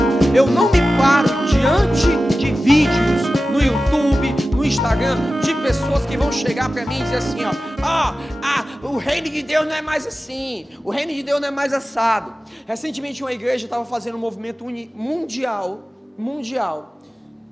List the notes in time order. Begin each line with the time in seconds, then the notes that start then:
Already playing: G#3 A#3 C4 C#4
0.02 F4
0.08 C#4 D#4 G#4, snare
0.20 C#2, muted clean electric guitar stroke, snare, closed hi-hat
0.34 muted clean electric guitar stroke
0.46 A#2, open hi-hat
0.61 C#4 D#4 A#4
0.73 A#1 C#4 D#4 F4 G#4, kick, closed hi-hat
0.99 G#3 C4 C#4 D#4, closed hi-hat
1.14 D#4, muted clean electric guitar stroke
1.25 C#4 D#4 G#4, snare, closed hi-hat
1.39 G#3 C4 C#4 F4
1.51 G#1 C#4, muted clean electric guitar stroke, kick, closed hi-hat
1.65 C#4 D#4 A#4, snare
1.77 A#1 A#3 C#4 F4, kick, closed hi-hat
1.91 G#3 C4 C#4 D#4, muted clean electric guitar stroke, snare
2.03 G#3 C4 C#4 D#4 F4 A#4, kick, closed hi-hat
2.17 muted clean electric guitar stroke
2.30 muted picked electric bass stroke, muted clean electric guitar stroke, snare, closed hi-hat
2.43 G#1, muted clean electric guitar stroke, snare
2.56 open hi-hat
2.69 G#1 C#4 D#4 A#4
2.82 A#1 C#4 D#4 F4 G#4, closed hi-hat
3.07 G#3 C4 C#4 F4, closed hi-hat
3.23 D#4, muted clean electric guitar stroke, snare
3.34 C#4 D#4 G#4, snare, closed hi-hat
3.48 G#3 C4 C#4 D#4
3.59 C#2 C#4, muted clean electric guitar stroke, kick, snare, open hi-hat
3.73 C#4 D#4 A#4
3.86 C#4 D#4, muted clean electric guitar stroke, kick, closed hi-hat
4.00 G#3 C4 C#4 D#4, muted clean electric guitar stroke
4.12 C#2 G#3 C4 C#4 D#4 A#4, kick, snare, closed hi-hat
4.19 F4
4.27 C#4 D#4 G#4, snare
4.38 snare, closed hi-hat
4.52 muted clean electric guitar stroke, kick
4.64 C#2, open hi-hat
4.78 G#1 C#4 D#4 A#4
4.90 A#1 C#4 D#4 F4 G#4, kick, closed hi-hat
5.16 G#3 C4 C#4 D#4, closed hi-hat
5.30 D#4, muted clean electric guitar stroke
5.43 C#4 D#4 G#4, snare, closed hi-hat
5.57 G#3 C4 C#4 F4
5.68 G#1 C#4, muted clean electric guitar stroke, kick, closed hi-hat
5.83 C#4 D#4 A#4, snare
5.95 A#1 A#3 C#4 F4, kick, closed hi-hat
6.09 G#3 C4 C#4 D#4, muted clean electric guitar stroke, snare
6.21 G#3 C4 C#4 D#4 A#4, kick, closed hi-hat
6.35 C#4 D#4 G#4
6.47 muted clean electric guitar stroke, muted picked electric bass stroke, snare, closed hi-hat
6.61 G#1, muted clean electric guitar stroke, snare
6.73 open hi-hat
6.87 G#1 C#4 D#4 A#4
6.99 A#1 C#4 D#4 F4 G#4, closed hi-hat
7.25 G#3 C4 C#4 D#4, closed hi-hat
7.38 D#4, muted clean electric guitar stroke, snare
7.51 C#4 D#4 G#4, snare, closed hi-hat
7.65 G#3 C4 C#4 D#4
7.77 C#2 C#4, muted clean electric guitar stroke, kick, snare, closed hi-hat
7.90 C#4 D#4 A#4
8.03 C#2 A#3 C#4 F4, muted clean electric guitar stroke, kick, closed hi-hat
8.16 G#3 C4 C#4 D#4, muted clean electric guitar stroke
8.29 G#3 C4 C#4 D#4 A#4, kick, snare, closed hi-hat
8.42 C#4 D#4 G#4, snare
8.55 muted clean electric guitar stroke, snare, closed hi-hat
8.69 muted clean electric guitar stroke
8.82 C#2, open hi-hat
8.94 G#1 C#4 D#4 A#4
9.06 A#1 C#4 D#4 F4 G#4, kick, closed hi-hat
9.34 G#3 C4 C#4 F4, closed hi-hat
9.47 D#4, muted clean electric guitar stroke
9.58 C#4 D#4 G#4, snare, closed hi-hat
9.74 G#3 C4 C#4 F4
9.85 G#1 C#4, muted clean electric guitar stroke, kick, closed hi-hat
9.99 C#4 D#4 A#4, snare
10.11 A#1 A#3 C#4 D#4, muted clean electric guitar stroke, kick, closed hi-hat
10.25 G#3 C4 C#4 D#4, muted clean electric guitar stroke, snare
10.37 G#3 C4 C#4 D4 D#4 A#4, kick, closed hi-hat
10.46 D#4
10.51 C#4 D#4 G#4
10.64 muted clean electric guitar stroke, muted picked electric bass stroke, snare, closed hi-hat
10.77 G#1, muted clean electric guitar stroke, snare
10.90 open hi-hat
11.02 G#1 C#4 D#4 A#4
11.15 A#1 C#4 D#4 F4 G#4, closed hi-hat
11.42 G#3 C4 C#4 F4, closed hi-hat
11.56 D#4, muted clean electric guitar stroke, snare
11.69 C#4 D#4 G#4, snare, closed hi-hat
11.81 G#3 C4 C#4 F4
11.94 C#2 C#4, muted clean electric guitar stroke, kick, snare, open hi-hat
12.09 C#4 D#4 A#4
12.20 C#2 C#4 D#4, kick
12.33 G#3 C4 C#4 D#4, muted clean electric guitar stroke
12.45 C#2 G#3 C4 C#4 D#4 A#4
12.61 A#1 C#4 D#4 G#4
12.73 C#2, muted clean electric guitar stroke
12.87 A#1, muted clean electric guitar stroke
13.13 G#1 C#4 D#4 A#4, snare